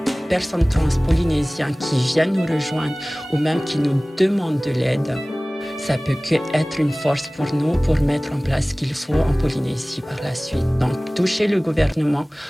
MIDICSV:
0, 0, Header, 1, 6, 480
1, 0, Start_track
1, 0, Tempo, 697674
1, 1483, Time_signature, 4, 2, 24, 8
1, 8203, End_track
2, 0, Start_track
2, 0, Title_t, "Violin section"
2, 0, Program_c, 0, 48
2, 1624, Note_on_c, 0, 76, 80
2, 1630, Note_on_c, 0, 88, 57
2, 1713, Note_off_c, 0, 76, 0
2, 1716, Note_off_c, 0, 88, 0
2, 1725, Note_on_c, 0, 78, 82
2, 1730, Note_on_c, 0, 90, 70
2, 2557, Note_off_c, 0, 78, 0
2, 2559, Note_off_c, 0, 90, 0
2, 3541, Note_on_c, 0, 76, 78
2, 3546, Note_on_c, 0, 88, 60
2, 3631, Note_off_c, 0, 76, 0
2, 3634, Note_off_c, 0, 88, 0
2, 3635, Note_on_c, 0, 74, 78
2, 3640, Note_on_c, 0, 86, 60
2, 4331, Note_off_c, 0, 74, 0
2, 4334, Note_off_c, 0, 86, 0
2, 4357, Note_on_c, 0, 73, 92
2, 4362, Note_on_c, 0, 85, 64
2, 4717, Note_off_c, 0, 73, 0
2, 4720, Note_off_c, 0, 85, 0
2, 4742, Note_on_c, 0, 76, 75
2, 4747, Note_on_c, 0, 88, 54
2, 4959, Note_off_c, 0, 76, 0
2, 4961, Note_off_c, 0, 88, 0
2, 8203, End_track
3, 0, Start_track
3, 0, Title_t, "Upright piano"
3, 0, Program_c, 1, 0
3, 0, Control_c, 1, 64, 127
3, 0, Note_on_c, 1, 57, 82
3, 0, Note_on_c, 1, 62, 66
3, 0, Note_on_c, 1, 67, 91
3, 0, Note_on_c, 1, 73, 70
3, 487, Note_off_c, 1, 57, 0
3, 492, Note_off_c, 1, 62, 0
3, 497, Note_off_c, 1, 67, 0
3, 511, Note_on_c, 1, 52, 87
3, 517, Note_on_c, 1, 61, 78
3, 524, Note_on_c, 1, 66, 76
3, 530, Control_c, 1, 64, 0
3, 530, Note_on_c, 1, 69, 94
3, 535, Note_off_c, 1, 73, 0
3, 650, Control_c, 1, 64, 127
3, 1109, Note_off_c, 1, 52, 0
3, 1112, Note_off_c, 1, 61, 0
3, 1116, Note_off_c, 1, 66, 0
3, 1119, Note_off_c, 1, 69, 0
3, 1238, Note_on_c, 1, 52, 87
3, 1244, Note_on_c, 1, 61, 80
3, 1251, Note_on_c, 1, 66, 76
3, 1257, Note_on_c, 1, 69, 100
3, 1423, Note_off_c, 1, 52, 0
3, 1426, Note_off_c, 1, 61, 0
3, 1429, Note_off_c, 1, 66, 0
3, 1432, Note_off_c, 1, 69, 0
3, 1471, Note_on_c, 1, 59, 72
3, 1481, Note_on_c, 1, 62, 66
3, 1490, Note_on_c, 1, 69, 80
3, 1491, Control_c, 1, 64, 0
3, 1626, Control_c, 1, 64, 127
3, 1659, Note_off_c, 1, 59, 0
3, 1664, Note_off_c, 1, 62, 0
3, 1669, Note_off_c, 1, 69, 0
3, 1707, Note_on_c, 1, 59, 71
3, 1716, Note_on_c, 1, 62, 72
3, 1726, Note_on_c, 1, 69, 83
3, 2403, Note_off_c, 1, 59, 0
3, 2407, Note_off_c, 1, 62, 0
3, 2412, Note_off_c, 1, 69, 0
3, 2428, Note_on_c, 1, 52, 92
3, 2435, Note_on_c, 1, 61, 89
3, 2441, Note_on_c, 1, 66, 87
3, 2448, Note_on_c, 1, 67, 108
3, 2451, Control_c, 1, 64, 0
3, 2582, Control_c, 1, 64, 127
3, 3028, Note_off_c, 1, 52, 0
3, 3031, Note_off_c, 1, 61, 0
3, 3034, Note_off_c, 1, 66, 0
3, 3038, Note_off_c, 1, 67, 0
3, 3062, Note_on_c, 1, 69, 66
3, 3157, Note_off_c, 1, 69, 0
3, 3162, Note_on_c, 1, 71, 80
3, 3296, Note_off_c, 1, 71, 0
3, 3300, Note_on_c, 1, 73, 64
3, 3392, Note_on_c, 1, 57, 67
3, 3402, Note_on_c, 1, 62, 67
3, 3411, Note_on_c, 1, 67, 73
3, 3412, Control_c, 1, 64, 0
3, 3530, Note_off_c, 1, 73, 0
3, 3532, Control_c, 1, 64, 127
3, 3580, Note_off_c, 1, 57, 0
3, 3585, Note_off_c, 1, 62, 0
3, 3589, Note_off_c, 1, 67, 0
3, 3637, Note_on_c, 1, 57, 74
3, 3646, Note_on_c, 1, 62, 60
3, 3656, Note_on_c, 1, 67, 84
3, 4328, Note_off_c, 1, 57, 0
3, 4332, Note_off_c, 1, 62, 0
3, 4337, Note_off_c, 1, 67, 0
3, 4350, Note_on_c, 1, 52, 79
3, 4357, Note_on_c, 1, 61, 72
3, 4363, Note_on_c, 1, 66, 72
3, 4369, Note_on_c, 1, 69, 88
3, 4372, Control_c, 1, 64, 0
3, 4487, Control_c, 1, 64, 127
3, 4949, Note_off_c, 1, 52, 0
3, 4952, Note_off_c, 1, 61, 0
3, 4955, Note_off_c, 1, 66, 0
3, 4958, Note_off_c, 1, 69, 0
3, 5078, Note_on_c, 1, 52, 85
3, 5085, Note_on_c, 1, 61, 75
3, 5091, Note_on_c, 1, 66, 75
3, 5098, Note_on_c, 1, 69, 93
3, 5263, Note_off_c, 1, 52, 0
3, 5266, Note_off_c, 1, 61, 0
3, 5269, Note_off_c, 1, 66, 0
3, 5273, Note_off_c, 1, 69, 0
3, 5311, Note_on_c, 1, 59, 76
3, 5320, Note_on_c, 1, 62, 65
3, 5330, Note_on_c, 1, 69, 77
3, 5333, Control_c, 1, 64, 0
3, 5462, Control_c, 1, 64, 127
3, 5499, Note_off_c, 1, 59, 0
3, 5504, Note_off_c, 1, 62, 0
3, 5508, Note_off_c, 1, 69, 0
3, 5545, Note_on_c, 1, 59, 69
3, 5555, Note_on_c, 1, 62, 73
3, 5564, Note_on_c, 1, 69, 84
3, 6242, Note_off_c, 1, 59, 0
3, 6247, Note_off_c, 1, 62, 0
3, 6252, Note_off_c, 1, 69, 0
3, 6268, Note_on_c, 1, 52, 91
3, 6274, Note_on_c, 1, 61, 93
3, 6280, Note_on_c, 1, 66, 86
3, 6287, Note_on_c, 1, 67, 112
3, 6292, Control_c, 1, 64, 0
3, 6428, Control_c, 1, 64, 127
3, 6868, Note_off_c, 1, 52, 0
3, 6871, Note_off_c, 1, 61, 0
3, 6874, Note_off_c, 1, 66, 0
3, 6877, Note_off_c, 1, 67, 0
3, 6900, Note_on_c, 1, 69, 67
3, 6996, Note_off_c, 1, 69, 0
3, 7001, Note_on_c, 1, 71, 80
3, 7135, Note_off_c, 1, 71, 0
3, 7139, Note_on_c, 1, 73, 64
3, 7232, Note_on_c, 1, 57, 69
3, 7241, Note_on_c, 1, 62, 65
3, 7250, Note_on_c, 1, 67, 74
3, 7252, Control_c, 1, 64, 0
3, 7369, Note_off_c, 1, 73, 0
3, 7378, Control_c, 1, 64, 127
3, 7419, Note_off_c, 1, 57, 0
3, 7424, Note_off_c, 1, 62, 0
3, 7429, Note_off_c, 1, 67, 0
3, 7476, Note_on_c, 1, 57, 80
3, 7486, Note_on_c, 1, 62, 65
3, 7495, Note_on_c, 1, 67, 86
3, 8167, Note_off_c, 1, 57, 0
3, 8172, Note_off_c, 1, 62, 0
3, 8177, Note_off_c, 1, 67, 0
3, 8203, End_track
4, 0, Start_track
4, 0, Title_t, "String section"
4, 0, Program_c, 2, 48
4, 0, Note_on_c, 2, 55, 101
4, 0, Note_on_c, 2, 57, 83
4, 0, Note_on_c, 2, 62, 77
4, 504, Note_off_c, 2, 55, 0
4, 509, Note_off_c, 2, 57, 0
4, 509, Note_off_c, 2, 62, 0
4, 521, Note_on_c, 2, 52, 88
4, 521, Note_on_c, 2, 61, 76
4, 521, Note_on_c, 2, 66, 71
4, 521, Note_on_c, 2, 69, 92
4, 1472, Note_off_c, 2, 52, 0
4, 1472, Note_off_c, 2, 61, 0
4, 1472, Note_off_c, 2, 66, 0
4, 1472, Note_off_c, 2, 69, 0
4, 8203, End_track
5, 0, Start_track
5, 0, Title_t, "Upright bass"
5, 0, Program_c, 3, 32
5, 422, Note_on_c, 3, 31, 102
5, 500, Note_off_c, 3, 31, 0
5, 524, Note_on_c, 3, 28, 112
5, 711, Note_off_c, 3, 28, 0
5, 764, Note_on_c, 3, 30, 97
5, 951, Note_off_c, 3, 30, 0
5, 5323, Note_on_c, 3, 28, 104
5, 5510, Note_off_c, 3, 28, 0
5, 5804, Note_on_c, 3, 30, 90
5, 5991, Note_off_c, 3, 30, 0
5, 6283, Note_on_c, 3, 28, 101
5, 6470, Note_off_c, 3, 28, 0
5, 7243, Note_on_c, 3, 28, 112
5, 7430, Note_off_c, 3, 28, 0
5, 8103, Note_on_c, 3, 31, 94
5, 8181, Note_off_c, 3, 31, 0
5, 8203, End_track
6, 0, Start_track
6, 0, Title_t, "Drums"
6, 42, Note_on_c, 9, 42, 106
6, 47, Note_on_c, 9, 38, 116
6, 54, Note_on_c, 9, 39, 92
6, 111, Note_off_c, 9, 42, 0
6, 116, Note_off_c, 9, 38, 0
6, 123, Note_off_c, 9, 39, 0
6, 285, Note_on_c, 9, 42, 73
6, 353, Note_off_c, 9, 42, 0
6, 421, Note_on_c, 9, 36, 94
6, 490, Note_off_c, 9, 36, 0
6, 524, Note_on_c, 9, 36, 94
6, 526, Note_on_c, 9, 42, 88
6, 593, Note_off_c, 9, 36, 0
6, 595, Note_off_c, 9, 42, 0
6, 763, Note_on_c, 9, 36, 93
6, 767, Note_on_c, 9, 42, 79
6, 832, Note_off_c, 9, 36, 0
6, 836, Note_off_c, 9, 42, 0
6, 8203, End_track
0, 0, End_of_file